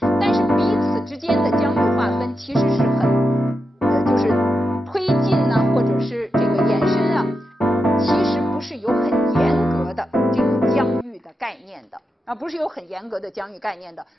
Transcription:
0.02 G2 A3 B3 D4 F4
0.25 G2 A3 B3 D4 F4
0.49 G2 A3 B3 D4 F4
1.28 G2 A3 B3 D4 E4
1.52 G2 A3 B3 D4 E4
1.76 G2 A3 B3 D4 F4
2.55 C3 G3 A#3 D4 E4
2.79 C3 G3 A#3 D4 E4
3.02 C3 G3 A#3 D4 E4
3.81 G2 A3 B3 D4 F4
4.05 G2 A3 B3 D4 G4
4.29 G2 A3 B3 D4 F4
5.08 C3 G3 A#3 D4 E4
5.31 C3 G3 A#3 D4 E4
5.55 C3 G3 A#3 D4 E4
6.34 C#3 G3 A#3 D#4 E4
6.58 C#3 G3 A#3 D#4 E4
6.81 C#3 G3 A#3 D#4 F#4
7.60 G2 A3 B3 D4 F4
7.84 G2 A3 B3 D4 E4
8.08 G2 A3 B3 D4 F4
8.87 A3 B3 D4 F4
9.11 A3 B3 D4 E4
9.35 E2 G#3 B3 D4 F4
10.13 A2 G3 B3 C4 E4
10.38 A2 G3 B3 C4 D4
10.61 A2 G3 B3 C4 E4

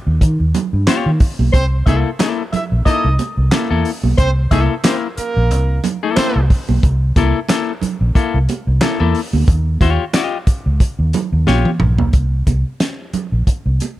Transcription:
0.07 D#2
0.21 D#3, kick, closed hi-hat
0.40 D#2
0.55 closed hi-hat, muted conga, low conga
0.73 G2
0.87 F4 G4 C#5, snare, clap, closed hi-hat, high conga
1.06 D#3
1.20 kick, open hi-hat
1.39 B1, high conga
1.53 C2 C4 C5, kick, closed hi-hat, muted conga
1.86 C2 A#3 E4 A4 E5, kick, closed hi-hat, muted conga
2.19 A#3 E4 A4, snare, clap, closed hi-hat, high conga
2.52 E4 E5, muted fingered electric bass stroke, closed hi-hat, low conga
2.72 A#1
2.85 A#3 D#4 E4 A4 D#5, kick, closed hi-hat
3.05 C2
3.19 closed hi-hat, muted conga
3.37 C2
3.52 A#3 E4 A4, snare, clap, closed hi-hat, high conga
3.71 E2 A#3 E4 A4
3.85 open hi-hat
4.03 B1, high conga
4.18 C2 C4 C5, kick, closed hi-hat
4.51 C2 A#3 E4 A4 E5, kick, closed hi-hat, muted conga
4.84 A#3 C4 E4 A#4 C5, snare, clap, closed hi-hat, high conga
5.17 A#3 A#4, muted fingered electric bass stroke, closed hi-hat
5.37 A#1
5.51 C2, closed hi-hat
5.84 closed hi-hat, muted conga, low conga
6.03 A#3 E4 A4
6.16 A#3 C4 E4 A4 C5, muted fingered electric bass stroke, snare, clap, closed hi-hat, high conga
6.36 C2
6.50 kick, open hi-hat
6.69 B1, high conga
6.83 C2, kick, closed hi-hat, muted conga
7.16 C2 A#3 E4 A4, kick, closed hi-hat, muted conga
7.49 A#3 E4 A4, snare, clap, closed hi-hat, high conga
7.82 muted fingered electric bass stroke, closed hi-hat, low conga
8.01 A#1
8.15 A#3 E4 A4, muted fingered electric bass stroke, kick, closed hi-hat
8.34 C2
8.49 closed hi-hat, muted conga
8.67 C2
8.81 A#3 E4 A4, snare, clap, closed hi-hat, high conga
9.00 E2 A#3 E4 A4
9.15 open hi-hat
9.33 D2, high conga
9.48 D#2, kick, closed hi-hat
9.81 D#2 F4 G4 C#5, kick, closed hi-hat, muted conga
10.13 F4 G4 D#5, snare, clap, closed hi-hat, high conga
10.47 muted fingered electric bass stroke, kick, closed hi-hat
10.66 C#2
10.80 kick, closed hi-hat
10.99 D#2
11.13 closed hi-hat, muted conga, low conga
11.32 D#2
11.47 A#1 F4 G4 C#5, snare, high conga
11.65 high tom
11.80 A#1, mid tom
11.98 B1, floor tom, high conga
12.13 C2, kick, closed hi-hat
12.47 C2, kick, closed hi-hat, muted conga
12.80 snare, closed hi-hat, high conga
13.13 muted fingered electric bass stroke, closed hi-hat, low conga
13.32 A#1
13.47 muted fingered electric bass stroke, kick, closed hi-hat
13.66 C2
13.80 closed hi-hat, muted conga

